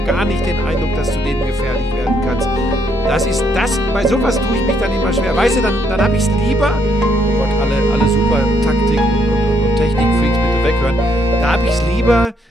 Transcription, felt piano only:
0.00 0.09 F2 medium
0.00 0.19 G#4 soft
0.00 0.09 C5 medium
0.00 0.12 F5 medium
0.00 0.12 G5 medium
0.09 2.04 F2 medium
0.09 0.40 C5 medium
0.25 0.52 C4 soft
0.42 0.69 C5 soft
0.58 0.85 G#4 soft
0.75 1.02 C5 soft
0.91 1.18 G#4 soft
1.08 1.35 C5 medium
1.25 1.52 G#4 soft
1.41 1.68 C5 soft
1.59 1.85 G#4 medium
1.76 2.01 C5 medium
1.92 2.08 G#4 soft
2.07 4.00 E2 medium
2.07 3.01 G5 loud
2.25 2.50 G4 soft
2.41 2.67 C5 medium
2.57 2.83 G4 soft
2.72 2.99 C5 medium
2.89 3.15 G4 medium
3.05 3.31 A#4 medium
3.05 4.00 E5 loud
3.21 3.48 C5 medium
3.38 3.64 A#4 medium
3.54 3.81 G4 medium
3.70 3.97 A#4 medium
3.87 4.13 G4 medium
4.03 5.95 E2 medium
4.03 4.34 C5 loud
4.20 4.46 C4 soft
4.36 4.62 C5 medium
4.51 4.78 G4 medium
4.69 4.95 C5 medium
4.85 5.11 G4 medium
5.02 5.27 A#4 medium
5.17 5.43 C5 medium
5.34 5.60 A#4 medium
5.50 5.76 G4 medium
5.67 5.93 A#4 medium
5.83 5.99 G4 medium
5.99 7.96 G#2 medium
5.99 6.97 D#5 loud
6.16 6.43 G#4 medium
6.33 6.60 A#4 medium
6.50 6.77 G#4 medium
6.67 6.94 A#4 medium
6.84 7.11 G#4 medium
7.01 7.28 A#4 medium
7.01 7.96 C6 loud
7.18 7.44 G#4 medium
7.34 7.60 A#4 medium
7.49 7.76 G#4 medium
7.67 7.93 A#4 medium
7.83 8.09 G#4 medium
8.00 9.94 G#2 medium
8.00 8.94 A#5 loud
8.16 8.42 A#3 medium
8.33 8.59 A#4 medium
8.50 8.76 G#4 medium
8.65 8.92 A#4 medium
8.81 9.08 G#4 medium
8.97 9.25 A#4 medium
8.97 9.93 G#5 loud
9.15 9.41 G#4 medium
9.32 9.58 A#4 medium
9.47 9.74 G#4 medium
9.64 9.90 A#4 medium
9.81 9.97 G#4 medium
9.97 12.00 A#2 medium
9.97 10.95 G5 loud
10.13 10.40 F4 medium
10.30 10.58 A#4 medium
10.47 10.74 F4 medium
10.64 10.92 A#4 medium
10.82 11.09 F4 medium
10.98 11.26 C5 medium
10.98 11.65 F5 medium
11.15 11.44 A#4 medium
11.33 11.61 C5 medium
11.51 11.79 F4 soft
11.67 11.96 C5 medium
11.67 12.02 D#5 medium
11.86 12.15 F4 soft
12.03 12.25 A#2 medium
12.03 12.25 C#5 medium
12.21 12.25 A#3 soft

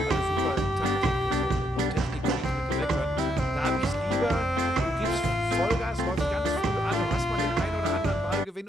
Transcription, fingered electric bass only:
0.10 0.50 F1 medium
0.57 0.97 G1 loud
1.04 1.28 B1 medium
1.32 1.48 C2 medium
1.50 1.90 B1 medium
1.97 2.37 B1 medium
2.44 2.84 C2 loud
2.90 3.38 D2 loud
3.37 3.77 C2 loud
3.83 4.23 G1 medium
4.31 4.70 F1 loud
4.77 5.17 C2 medium
5.24 5.64 A1 loud
5.71 6.17 C2 loud
6.17 6.57 D2 loud
6.65 7.04 A1 medium
7.11 7.59 B1 loud
7.58 7.97 F1 loud
8.04 8.44 G1 loud

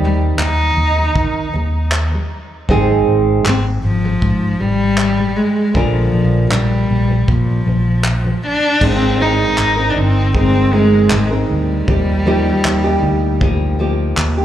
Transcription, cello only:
0.05 0.21 G3 medium
0.42 1.51 D#4 medium
3.47 3.64 C4 medium
3.84 4.61 F3 loud
4.60 5.38 G3 loud
5.36 5.76 G#3 medium
5.74 6.50 F3 medium
6.51 7.29 G3 medium
7.28 8.43 F3 medium
8.47 8.86 D4 medium
8.85 9.24 C4 loud
9.22 9.92 D#4 medium
9.90 10.00 D4 medium
9.98 10.35 C4 medium
10.36 10.76 C4 medium
10.75 11.12 G#3 medium
11.12 11.29 G#3 medium
11.51 13.76 G3 medium

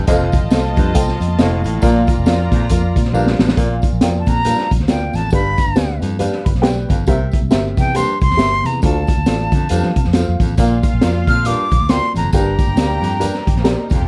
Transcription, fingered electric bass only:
0.08 0.38 F1 loud
0.42 0.50 A1 medium
0.51 0.79 C2 medium
0.78 0.93 F2 medium
0.95 1.17 C2 medium
1.20 1.36 F2 medium
1.39 1.61 F1 medium
1.64 1.80 A1 medium
1.83 2.12 A#1 loud
2.18 2.25 F1 medium
2.26 2.48 F2 medium
2.52 2.67 A#2 medium
2.70 2.92 F2 medium
2.96 3.11 A#2 medium
3.12 3.35 A#1 medium
3.40 3.55 A1 medium
3.57 3.80 A#1 loud
3.93 4.00 A#1 medium
4.02 4.24 F2 medium
4.27 4.54 A#2 loud
4.71 4.78 A#1 medium
4.79 5.09 D2 medium
5.14 5.30 A1 medium
5.33 5.55 G1 loud
5.66 5.74 G1 medium
5.77 5.98 D2 medium
6.02 6.29 G2 medium
6.46 6.54 G1 medium
6.54 6.84 B1 medium
6.90 7.05 G1 medium
7.07 7.30 C2 loud
7.42 7.50 C2 medium
7.52 7.74 G1 medium
7.78 8.04 C3 medium
8.22 8.29 C2 medium
8.31 8.38 E2 medium
8.38 8.61 G1 medium
8.64 8.80 C3 medium
8.83 9.05 D2 loud
9.17 9.25 D2 medium
9.27 9.49 A1 medium
9.52 9.68 D3 medium
9.71 9.82 F2 medium
9.84 9.95 F3 medium
9.96 10.04 C3 medium
10.07 10.25 F2 medium
10.29 10.39 F2 loud
10.40 10.55 A1 medium
10.58 10.80 A#1 loud
10.93 11.01 A#1 medium
11.03 11.25 F2 medium
11.27 11.54 A#2 medium
11.71 11.79 A#1 medium
11.80 11.99 D2 medium
12.15 12.22 A1 medium
12.23 12.31 F#1 medium
12.33 12.55 G1 loud
12.67 12.74 G1 medium
12.75 12.98 D2 medium
13.02 13.29 G2 medium
13.48 13.55 G1 medium
13.55 13.75 A#1 medium
13.91 13.99 F1 medium
14.00 14.08 E1 medium

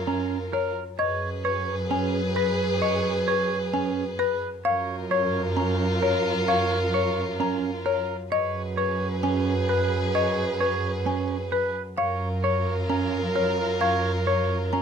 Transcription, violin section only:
0.00 0.72 F4 medium
0.00 0.72 A#4 medium
0.99 4.38 G#4 medium
0.99 4.38 B4 medium
4.65 8.05 F4 medium
4.65 8.05 A#4 medium
8.32 11.72 G#4 medium
8.32 11.72 B4 medium
11.98 14.82 F4 medium
11.98 14.82 A#4 medium

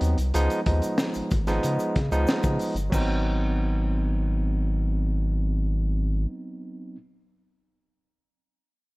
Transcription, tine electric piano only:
0.00 0.16 F#3 loud
0.00 0.16 B3 medium
0.00 0.16 C4 medium
0.00 0.17 D#4 loud
0.34 0.59 F3 loud
0.34 0.59 G#3 loud
0.34 0.60 B3 medium
0.34 0.60 D#4 loud
0.66 1.29 F3 medium
0.66 1.29 G#3 medium
0.66 1.29 B3 medium
0.66 1.30 D#4 medium
1.47 1.97 F3 loud
1.47 1.98 G#3 medium
1.47 1.98 B3 medium
1.47 1.98 D#4 loud
2.11 2.74 F3 loud
2.11 2.75 G#3 medium
2.11 2.75 B3 medium
2.11 2.75 D#4 loud
2.90 6.95 F#3 medium
2.90 6.96 B3 medium
2.90 6.97 C4 medium
2.95 6.97 D#4 medium

